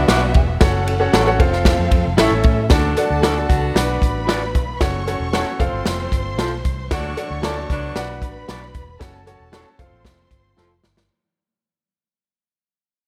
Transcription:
Already playing: string section B3 F#4 E5, grand piano D4 F#4 B4 D5 F#5
0.08 fingered electric bass B1, saxophone section B3 D4 F#4, clean electric guitar F#4 B4 D5, snare, ride
0.34 fingered electric bass E1, kick, ride
0.61 fingered electric bass F#1, grand piano C#4 F#4 A4 C#5 F#5, string section C#4 A4 F#5, kick, snare, ride
0.87 ride
0.99 grand piano C#4 F#4 A4 C#5 F#5
1.13 fingered electric bass A1, clean electric guitar F#4 A4 C#5, snare, ride
1.27 grand piano C#4 F#4 A4 C#5 F#5
1.39 fingered electric bass F1, string section C4 A4 F5, grand piano C4 F4 A4 C5 F5, kick, ride
1.53 snare
1.65 kick, snare, ride
1.79 fingered electric bass F2
1.91 fingered electric bass F2, kick, ride
2.05 fingered electric bass F1
2.17 fingered electric bass A1, grand piano C#4 E4 A4 C#5 E5, string section C#4 A4 E5, clean electric guitar E4 A4 C#5, snare, ride
2.31 fingered electric bass A1
2.43 fingered electric bass A2, kick, ride
2.70 fingered electric bass D2, saxophone section F#3 A3 D4, grand piano D4 F#4 A4 D5 F#5, string section A4 A5, kick, snare, closed hi-hat
2.97 grand piano D4 F#4 A4 D5 F#5, closed hi-hat
3.10 fingered electric bass D2, saxophone section A3 D4 F#4
3.22 grand piano D4 F#4 A4 D5 F#5, saxophone section D4 F#4 A4, clean electric guitar F#4 A4 D5, snare, closed hi-hat
3.48 fingered electric bass C#2, saxophone section B3 D4 F#4, kick, closed hi-hat
3.75 fingered electric bass B1, grand piano D4 F#4 B4 D5 F#5, string section B4 B5, snare, closed hi-hat
4.02 fingered electric bass A1, kick, closed hi-hat
4.27 clean electric guitar F#4 B4 D5, snare, closed hi-hat
4.55 fingered electric bass B1, kick, closed hi-hat
4.81 fingered electric bass F#1, grand piano C#4 F#4 A4 C#5 F#5, string section C#5 C#6, kick, snare, closed hi-hat
5.07 grand piano C#4 F#4 A4 C#5 F#5, closed hi-hat
5.20 fingered electric bass E1
5.33 grand piano C#4 F#4 A4 C#5 F#5, clean electric guitar F#4 A4 C#5, snare, closed hi-hat
5.59 fingered electric bass F1, grand piano C4 F4 A4 C5 F5, string section C5 C6, kick, closed hi-hat
5.73 fingered electric bass G1
5.86 fingered electric bass F1, snare, closed hi-hat
6.12 fingered electric bass G1, kick, closed hi-hat
6.38 fingered electric bass B1, clean electric guitar F4 A4 C5, snare, closed hi-hat
6.65 fingered electric bass C2, kick, closed hi-hat
6.91 fingered electric bass D2, saxophone section F#3 A3 D4, grand piano D4 F#4 A4 D5 F#5, string section C#5 C#6, kick, snare, closed hi-hat
7.17 grand piano D4 F#4 A4 D5 F#5, closed hi-hat
7.30 fingered electric bass D2, saxophone section A3 D4 F#4
7.42 saxophone section A3 C#4 E4, grand piano D4 F4 A4 D5 A5, clean electric guitar F#4 A4 D5, snare, closed hi-hat
7.50 grand piano F#4
7.70 fingered electric bass C#2, saxophone section F#3 B3 D4, kick, closed hi-hat
7.96 fingered electric bass B1, grand piano D4 F#4 B4 D5 F#5, string section B4 B5, snare, closed hi-hat
8.22 fingered electric bass A1, kick, closed hi-hat
8.48 fingered electric bass B1, clean electric guitar F#4 B4 D5, snare, closed hi-hat
8.74 fingered electric bass E1, kick, closed hi-hat
8.99 fingered electric bass F#1, grand piano C#4 F#4 A4 C#5 F#5, string section A4 A5, kick, snare, closed hi-hat
9.26 grand piano C#4 F#4 A4 C#5 F#5, closed hi-hat
9.40 fingered electric bass E1
9.52 grand piano C#4 F#4 A4 C#5 A5, clean electric guitar F#4 A4 C#5, snare, closed hi-hat
9.79 fingered electric bass F1, grand piano C4 F4 A4 C5 F5, string section C5 C6, kick, closed hi-hat
9.92 fingered electric bass A1
10.05 fingered electric bass F1, kick, snare, closed hi-hat
10.31 fingered electric bass G1, kick, closed hi-hat
10.57 fingered electric bass F1, clean electric guitar F4 A4 C5, snare
10.84 fingered electric bass G1, snare
10.97 snare

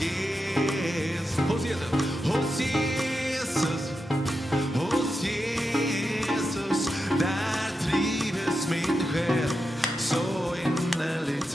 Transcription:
0.56 synth pluck C#3 C4 D#4 G#4
1.38 synth pluck C#3 C4 D#4 G#4
1.93 synth pluck C#3 C4 D#4 G#4
2.34 synth pluck C#3 C4 D#4 G#4
2.74 synth pluck C#3 C4 D#4 G#4
3.56 synth pluck C#3 C4 D#4 G#4
4.10 synth pluck C#3 C4 D#4 G#4
4.52 synth pluck C#3 C4 D#4 G#4
4.92 synth pluck C#4 D#4 F4
5.74 synth pluck C#4 D#4 G#4
6.28 synth pluck C#4 D#4 F4
6.70 synth pluck C#4 D#4 F4
7.10 synth pluck C#4 D#4 F4
7.93 synth pluck C#4 D#4 F4
8.47 synth pluck C#4 D#4 F4
8.89 synth pluck C#4 D#4 F4
9.29 synth pluck C#3 B3 D#4 F#4
9.84 finger snap
10.11 synth pluck C#3 B3 D#4 G#4
10.65 synth pluck C#3 B3 D#4 F#4
10.93 finger snap

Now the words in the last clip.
Jesus. Hos Jesus, hos Jesus, hos Jesus. Där trives min själ så innerligt